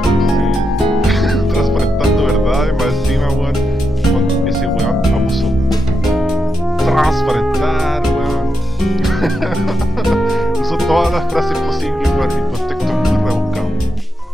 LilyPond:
<<
  \new Staff \with { instrumentName = "Tine electric piano" } { \time 4/4 \key f \minor \tempo 4 = 120 << { bes''8 aes''8 g''8 ges''8 fes''8 aes'8 des''8 fes''8 | ees''8 c''8 r2. | bes'8 des''8 f''8 e''4 r4. | r1 |
r2 r8 e''8 a''4 | r1 | r1 | } \\ { <bes des' f'>4. r8 <aes bes fes'>2 | <aes ees' g'>1 | <f bes des'>2 <g bes e'>8 r4. | <ees' aes' c'' f''>1 |
<des' bes' c'' aes''>2 <cis' b' fis''>2 | <c' f' bes' f''>1 | <ees' des'' f''>2 <c' aes' a' ges''>2 | } >> }
  \new Staff \with { instrumentName = "Flugelhorn" } { \time 4/4 \key f \minor r1 | r1 | r1 | ees'4 f'4 aes'4 g'8 f'8~ |
f'4 r2. | bes'4 aes'4 f'8 g'4 aes'8~ | aes'4 ges'8 ees'2 r8 | }
  \new Staff \with { instrumentName = "Nylon-string guitar" } { \time 4/4 \key f \minor << { <des' f' bes'>4 r8 <bes e' aes'>4. <bes fes' aes'>8 r8 | <c' ees' aes'>4. <c' ees' aes'>4. <c' ees' aes'>4 | <f bes des'>4. r8 <g bes e'>4. r8 | <c' ees' aes'>4 r8 <c' ees' aes'>4. <c' ees' aes'>8 r8 |
<des' aes' c''>4 r8 <g des' ges'>4. <g cis' fis'>4 | <c' f' bes'>4. <c' f' bes'>4. <c' f' bes'>8 r8 | <ges des' f'>4 r8 <ges c'>4. <ges a c'>8 r8 | } \\ { g2 ges2 | f2 c2 | g,2 c2 | f2 c2 |
bes2 a,2 | aes2 ees2 | ees2 aes,2 | } >> }
  \new Staff \with { instrumentName = "Upright bass" } { \clef bass \time 4/4 \key f \minor g,,4. des,8 ges,,2 | f,,4. c,8 c,2 | g,,4. des,8 c,2 | f,4. c,8 c,2 |
bes,,4. f,8 a,,2 | aes,,4. ees,8 ees,2 | ees,4. bes,,8 aes,,2 | }
  \new DrumStaff \with { instrumentName = "Drums" } \drummode { \time 4/4 <hh bd ss>8 hh8 hh8 <hh bd>8 <hh bd ss>8 hh8 hh8 <hh bd>8 | <hh bd ss>8 hh8 hh8 <hh bd ss>8 <hh bd>8 hh8 <hh ss>8 <hh bd>8 | <hh bd ss>8 hh8 hh8 <hh bd>8 <hh bd ss>8 hh8 \tuplet 3/2 { bd8 sn8 tomfh8 } | <hh bd ss>8 hh8 hh8 <hh ss>8 <hh bd>8 hh8 <hh ss>8 hh8 |
<hh bd ss>8 hh8 hh8 hh8 <hh bd ss>8 hh8 hh8 <hh bd>8 | <hh bd ss>8 hh8 hh8 <hh ss>8 <hh bd>8 hh8 <hh ss>8 hh8 | <hh bd ss>8 hh8 hh8 hh8 <hh bd ss>8 hh8 hh8 <hh bd>8 | }
>>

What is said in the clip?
Eh, transparentando verdades, más encima, weón. Ese weón abusó. Transparentar, weón. Usó todas las frases posibles, weón, en contextos muy rebuscados.